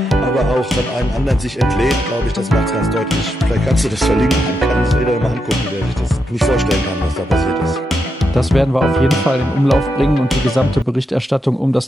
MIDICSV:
0, 0, Header, 1, 5, 480
1, 0, Start_track
1, 0, Tempo, 600000
1, 90, Time_signature, 4, 2, 24, 8
1, 8656, End_track
2, 0, Start_track
2, 0, Title_t, "Grand piano"
2, 0, Program_c, 0, 0
2, 90, Note_on_c, 0, 62, 81
2, 90, Note_on_c, 0, 67, 75
2, 90, Note_on_c, 0, 71, 90
2, 821, Note_off_c, 0, 62, 0
2, 821, Note_off_c, 0, 67, 0
2, 821, Note_off_c, 0, 71, 0
2, 1290, Note_on_c, 0, 62, 79
2, 1290, Note_on_c, 0, 67, 76
2, 1290, Note_on_c, 0, 71, 88
2, 1838, Note_off_c, 0, 67, 0
2, 1838, Note_off_c, 0, 71, 0
2, 1839, Note_off_c, 0, 62, 0
2, 2009, Note_on_c, 0, 61, 85
2, 2009, Note_on_c, 0, 64, 75
2, 2009, Note_on_c, 0, 69, 91
2, 2740, Note_off_c, 0, 61, 0
2, 2741, Note_off_c, 0, 64, 0
2, 2741, Note_off_c, 0, 69, 0
2, 3209, Note_on_c, 0, 69, 90
2, 3210, Note_on_c, 0, 61, 82
2, 3210, Note_on_c, 0, 64, 75
2, 3690, Note_off_c, 0, 61, 0
2, 3690, Note_off_c, 0, 64, 0
2, 3690, Note_off_c, 0, 69, 0
2, 3690, Note_on_c, 0, 62, 89
2, 3690, Note_on_c, 0, 66, 83
2, 3690, Note_on_c, 0, 71, 98
2, 4458, Note_off_c, 0, 62, 0
2, 4458, Note_off_c, 0, 66, 0
2, 4458, Note_off_c, 0, 71, 0
2, 5130, Note_on_c, 0, 62, 80
2, 5130, Note_on_c, 0, 66, 74
2, 5130, Note_on_c, 0, 74, 88
2, 5678, Note_off_c, 0, 62, 0
2, 5678, Note_off_c, 0, 66, 0
2, 5678, Note_off_c, 0, 74, 0
2, 5851, Note_on_c, 0, 64, 81
2, 5851, Note_on_c, 0, 67, 76
2, 5851, Note_on_c, 0, 71, 89
2, 6582, Note_off_c, 0, 64, 0
2, 6582, Note_off_c, 0, 67, 0
2, 6582, Note_off_c, 0, 71, 0
2, 7052, Note_on_c, 0, 64, 78
2, 7052, Note_on_c, 0, 67, 73
2, 7052, Note_on_c, 0, 71, 91
2, 7599, Note_off_c, 0, 64, 0
2, 7599, Note_off_c, 0, 67, 0
2, 7599, Note_off_c, 0, 71, 0
2, 7770, Note_on_c, 0, 62, 82
2, 7770, Note_on_c, 0, 67, 77
2, 7771, Note_on_c, 0, 71, 91
2, 8501, Note_off_c, 0, 62, 0
2, 8501, Note_off_c, 0, 67, 0
2, 8501, Note_off_c, 0, 71, 0
2, 8656, End_track
3, 0, Start_track
3, 0, Title_t, "Synth arpeggio sound"
3, 0, Program_c, 1, 84
3, 91, Note_on_c, 1, 50, 85
3, 192, Note_off_c, 1, 50, 0
3, 211, Note_on_c, 1, 59, 78
3, 312, Note_off_c, 1, 59, 0
3, 331, Note_on_c, 1, 50, 69
3, 432, Note_off_c, 1, 50, 0
3, 450, Note_on_c, 1, 67, 95
3, 551, Note_off_c, 1, 67, 0
3, 572, Note_on_c, 1, 74, 82
3, 672, Note_off_c, 1, 74, 0
3, 692, Note_on_c, 1, 74, 81
3, 792, Note_off_c, 1, 74, 0
3, 811, Note_on_c, 1, 55, 88
3, 912, Note_off_c, 1, 55, 0
3, 931, Note_on_c, 1, 50, 72
3, 1032, Note_off_c, 1, 50, 0
3, 1051, Note_on_c, 1, 50, 75
3, 1152, Note_off_c, 1, 50, 0
3, 1291, Note_on_c, 1, 50, 71
3, 1392, Note_off_c, 1, 50, 0
3, 1411, Note_on_c, 1, 67, 81
3, 1512, Note_off_c, 1, 67, 0
3, 1530, Note_on_c, 1, 74, 95
3, 1631, Note_off_c, 1, 74, 0
3, 1650, Note_on_c, 1, 74, 82
3, 1751, Note_off_c, 1, 74, 0
3, 1771, Note_on_c, 1, 67, 82
3, 1872, Note_off_c, 1, 67, 0
3, 1891, Note_on_c, 1, 55, 87
3, 1992, Note_off_c, 1, 55, 0
3, 2012, Note_on_c, 1, 52, 87
3, 2112, Note_off_c, 1, 52, 0
3, 2132, Note_on_c, 1, 61, 78
3, 2232, Note_off_c, 1, 61, 0
3, 2252, Note_on_c, 1, 52, 68
3, 2352, Note_off_c, 1, 52, 0
3, 2372, Note_on_c, 1, 69, 97
3, 2472, Note_off_c, 1, 69, 0
3, 2493, Note_on_c, 1, 76, 79
3, 2593, Note_off_c, 1, 76, 0
3, 2612, Note_on_c, 1, 76, 84
3, 2712, Note_off_c, 1, 76, 0
3, 2732, Note_on_c, 1, 57, 90
3, 2832, Note_off_c, 1, 57, 0
3, 2851, Note_on_c, 1, 52, 73
3, 2952, Note_off_c, 1, 52, 0
3, 2971, Note_on_c, 1, 52, 74
3, 3072, Note_off_c, 1, 52, 0
3, 3210, Note_on_c, 1, 52, 71
3, 3311, Note_off_c, 1, 52, 0
3, 3331, Note_on_c, 1, 69, 78
3, 3432, Note_off_c, 1, 69, 0
3, 3451, Note_on_c, 1, 76, 92
3, 3552, Note_off_c, 1, 76, 0
3, 3572, Note_on_c, 1, 76, 81
3, 3672, Note_off_c, 1, 76, 0
3, 3691, Note_on_c, 1, 66, 76
3, 3792, Note_off_c, 1, 66, 0
3, 3811, Note_on_c, 1, 54, 89
3, 3912, Note_off_c, 1, 54, 0
3, 3932, Note_on_c, 1, 50, 86
3, 4032, Note_off_c, 1, 50, 0
3, 4052, Note_on_c, 1, 59, 78
3, 4152, Note_off_c, 1, 59, 0
3, 4171, Note_on_c, 1, 50, 67
3, 4272, Note_off_c, 1, 50, 0
3, 4291, Note_on_c, 1, 66, 95
3, 4392, Note_off_c, 1, 66, 0
3, 4410, Note_on_c, 1, 74, 80
3, 4511, Note_off_c, 1, 74, 0
3, 4530, Note_on_c, 1, 74, 82
3, 4631, Note_off_c, 1, 74, 0
3, 4651, Note_on_c, 1, 54, 88
3, 4752, Note_off_c, 1, 54, 0
3, 4772, Note_on_c, 1, 50, 75
3, 4872, Note_off_c, 1, 50, 0
3, 4892, Note_on_c, 1, 50, 73
3, 4992, Note_off_c, 1, 50, 0
3, 5131, Note_on_c, 1, 50, 72
3, 5232, Note_off_c, 1, 50, 0
3, 5250, Note_on_c, 1, 66, 80
3, 5351, Note_off_c, 1, 66, 0
3, 5370, Note_on_c, 1, 74, 94
3, 5471, Note_off_c, 1, 74, 0
3, 5489, Note_on_c, 1, 74, 79
3, 5591, Note_off_c, 1, 74, 0
3, 5609, Note_on_c, 1, 66, 81
3, 5710, Note_off_c, 1, 66, 0
3, 5729, Note_on_c, 1, 54, 92
3, 5831, Note_off_c, 1, 54, 0
3, 5849, Note_on_c, 1, 52, 88
3, 5950, Note_off_c, 1, 52, 0
3, 5968, Note_on_c, 1, 59, 80
3, 6070, Note_off_c, 1, 59, 0
3, 6088, Note_on_c, 1, 52, 68
3, 6190, Note_off_c, 1, 52, 0
3, 6207, Note_on_c, 1, 67, 97
3, 6309, Note_off_c, 1, 67, 0
3, 6328, Note_on_c, 1, 76, 82
3, 6430, Note_off_c, 1, 76, 0
3, 6448, Note_on_c, 1, 76, 84
3, 6550, Note_off_c, 1, 76, 0
3, 6569, Note_on_c, 1, 55, 90
3, 6670, Note_off_c, 1, 55, 0
3, 6688, Note_on_c, 1, 52, 75
3, 6790, Note_off_c, 1, 52, 0
3, 6808, Note_on_c, 1, 52, 73
3, 6910, Note_off_c, 1, 52, 0
3, 7048, Note_on_c, 1, 52, 71
3, 7150, Note_off_c, 1, 52, 0
3, 7168, Note_on_c, 1, 67, 80
3, 7270, Note_off_c, 1, 67, 0
3, 7288, Note_on_c, 1, 76, 92
3, 7390, Note_off_c, 1, 76, 0
3, 7410, Note_on_c, 1, 76, 80
3, 7511, Note_off_c, 1, 76, 0
3, 7529, Note_on_c, 1, 67, 78
3, 7631, Note_off_c, 1, 67, 0
3, 7648, Note_on_c, 1, 55, 87
3, 7750, Note_off_c, 1, 55, 0
3, 7770, Note_on_c, 1, 50, 84
3, 7871, Note_off_c, 1, 50, 0
3, 7890, Note_on_c, 1, 59, 75
3, 7991, Note_off_c, 1, 59, 0
3, 8010, Note_on_c, 1, 50, 70
3, 8111, Note_off_c, 1, 50, 0
3, 8131, Note_on_c, 1, 67, 97
3, 8232, Note_off_c, 1, 67, 0
3, 8250, Note_on_c, 1, 74, 80
3, 8351, Note_off_c, 1, 74, 0
3, 8372, Note_on_c, 1, 74, 82
3, 8472, Note_off_c, 1, 74, 0
3, 8491, Note_on_c, 1, 55, 90
3, 8592, Note_off_c, 1, 55, 0
3, 8611, Note_on_c, 1, 50, 73
3, 8656, Note_off_c, 1, 50, 0
3, 8656, End_track
4, 0, Start_track
4, 0, Title_t, "Analog synth bass"
4, 0, Program_c, 2, 38
4, 90, Note_on_c, 2, 31, 99
4, 179, Note_off_c, 2, 31, 0
4, 329, Note_on_c, 2, 31, 94
4, 418, Note_off_c, 2, 31, 0
4, 570, Note_on_c, 2, 31, 94
4, 658, Note_off_c, 2, 31, 0
4, 810, Note_on_c, 2, 31, 96
4, 898, Note_off_c, 2, 31, 0
4, 930, Note_on_c, 2, 31, 98
4, 1018, Note_off_c, 2, 31, 0
4, 1047, Note_on_c, 2, 31, 105
4, 1137, Note_off_c, 2, 31, 0
4, 1290, Note_on_c, 2, 31, 94
4, 1379, Note_off_c, 2, 31, 0
4, 1410, Note_on_c, 2, 31, 88
4, 1499, Note_off_c, 2, 31, 0
4, 1530, Note_on_c, 2, 35, 92
4, 1618, Note_off_c, 2, 35, 0
4, 1769, Note_on_c, 2, 31, 94
4, 1858, Note_off_c, 2, 31, 0
4, 2009, Note_on_c, 2, 33, 104
4, 2098, Note_off_c, 2, 33, 0
4, 2250, Note_on_c, 2, 33, 95
4, 2339, Note_off_c, 2, 33, 0
4, 2490, Note_on_c, 2, 33, 104
4, 2578, Note_off_c, 2, 33, 0
4, 2729, Note_on_c, 2, 33, 100
4, 2818, Note_off_c, 2, 33, 0
4, 2850, Note_on_c, 2, 33, 104
4, 2939, Note_off_c, 2, 33, 0
4, 2967, Note_on_c, 2, 33, 104
4, 3056, Note_off_c, 2, 33, 0
4, 3210, Note_on_c, 2, 33, 97
4, 3299, Note_off_c, 2, 33, 0
4, 3330, Note_on_c, 2, 33, 89
4, 3418, Note_off_c, 2, 33, 0
4, 3450, Note_on_c, 2, 37, 104
4, 3539, Note_off_c, 2, 37, 0
4, 3691, Note_on_c, 2, 35, 95
4, 3956, Note_off_c, 2, 35, 0
4, 4170, Note_on_c, 2, 35, 104
4, 4258, Note_off_c, 2, 35, 0
4, 4410, Note_on_c, 2, 35, 109
4, 4499, Note_off_c, 2, 35, 0
4, 4650, Note_on_c, 2, 35, 101
4, 4738, Note_off_c, 2, 35, 0
4, 4770, Note_on_c, 2, 35, 99
4, 4858, Note_off_c, 2, 35, 0
4, 4887, Note_on_c, 2, 35, 103
4, 4977, Note_off_c, 2, 35, 0
4, 5130, Note_on_c, 2, 35, 104
4, 5219, Note_off_c, 2, 35, 0
4, 5251, Note_on_c, 2, 35, 92
4, 5339, Note_off_c, 2, 35, 0
4, 5370, Note_on_c, 2, 35, 90
4, 5458, Note_off_c, 2, 35, 0
4, 5610, Note_on_c, 2, 38, 90
4, 5699, Note_off_c, 2, 38, 0
4, 5850, Note_on_c, 2, 40, 103
4, 5938, Note_off_c, 2, 40, 0
4, 6091, Note_on_c, 2, 40, 104
4, 6179, Note_off_c, 2, 40, 0
4, 6331, Note_on_c, 2, 40, 105
4, 6419, Note_off_c, 2, 40, 0
4, 6570, Note_on_c, 2, 40, 97
4, 6658, Note_off_c, 2, 40, 0
4, 6691, Note_on_c, 2, 40, 101
4, 6779, Note_off_c, 2, 40, 0
4, 6808, Note_on_c, 2, 40, 100
4, 6897, Note_off_c, 2, 40, 0
4, 7051, Note_on_c, 2, 40, 101
4, 7139, Note_off_c, 2, 40, 0
4, 7170, Note_on_c, 2, 40, 104
4, 7258, Note_off_c, 2, 40, 0
4, 7291, Note_on_c, 2, 43, 86
4, 7379, Note_off_c, 2, 43, 0
4, 7531, Note_on_c, 2, 40, 90
4, 7619, Note_off_c, 2, 40, 0
4, 7771, Note_on_c, 2, 31, 99
4, 7859, Note_off_c, 2, 31, 0
4, 8012, Note_on_c, 2, 31, 96
4, 8100, Note_off_c, 2, 31, 0
4, 8251, Note_on_c, 2, 31, 97
4, 8339, Note_off_c, 2, 31, 0
4, 8491, Note_on_c, 2, 31, 96
4, 8579, Note_off_c, 2, 31, 0
4, 8610, Note_on_c, 2, 31, 99
4, 8656, Note_off_c, 2, 31, 0
4, 8656, End_track
5, 0, Start_track
5, 0, Title_t, "Drums"
5, 90, Note_on_c, 9, 36, 96
5, 170, Note_off_c, 9, 36, 0
5, 569, Note_on_c, 9, 38, 113
5, 649, Note_off_c, 9, 38, 0
5, 1048, Note_on_c, 9, 36, 94
5, 1128, Note_off_c, 9, 36, 0
5, 1290, Note_on_c, 9, 36, 90
5, 1370, Note_off_c, 9, 36, 0
5, 1528, Note_on_c, 9, 38, 108
5, 1608, Note_off_c, 9, 38, 0
5, 2009, Note_on_c, 9, 36, 95
5, 2089, Note_off_c, 9, 36, 0
5, 2488, Note_on_c, 9, 38, 119
5, 2568, Note_off_c, 9, 38, 0
5, 2728, Note_on_c, 9, 36, 85
5, 2808, Note_off_c, 9, 36, 0
5, 2967, Note_on_c, 9, 36, 95
5, 3047, Note_off_c, 9, 36, 0
5, 3448, Note_on_c, 9, 38, 104
5, 3528, Note_off_c, 9, 38, 0
5, 3930, Note_on_c, 9, 36, 99
5, 4010, Note_off_c, 9, 36, 0
5, 4409, Note_on_c, 9, 38, 112
5, 4489, Note_off_c, 9, 38, 0
5, 4888, Note_on_c, 9, 36, 93
5, 4968, Note_off_c, 9, 36, 0
5, 5131, Note_on_c, 9, 36, 85
5, 5211, Note_off_c, 9, 36, 0
5, 5369, Note_on_c, 9, 38, 107
5, 5449, Note_off_c, 9, 38, 0
5, 5850, Note_on_c, 9, 36, 94
5, 5930, Note_off_c, 9, 36, 0
5, 6329, Note_on_c, 9, 38, 118
5, 6409, Note_off_c, 9, 38, 0
5, 6570, Note_on_c, 9, 36, 86
5, 6650, Note_off_c, 9, 36, 0
5, 6808, Note_on_c, 9, 36, 92
5, 6888, Note_off_c, 9, 36, 0
5, 7289, Note_on_c, 9, 38, 104
5, 7369, Note_off_c, 9, 38, 0
5, 7770, Note_on_c, 9, 36, 97
5, 7850, Note_off_c, 9, 36, 0
5, 8249, Note_on_c, 9, 38, 111
5, 8329, Note_off_c, 9, 38, 0
5, 8656, End_track
0, 0, End_of_file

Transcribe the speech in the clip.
aber auch von allen anderen sich entlädt, glaube ich, das macht es ganz deutlich. Vielleicht kannst du das verlinken, dann kann es jeder mal angucken, der sich das nicht vorstellen kann, was da passiert ist. Das werden wir auf jeden Fall in Umlauf bringen und die gesamte Berichterstattung um das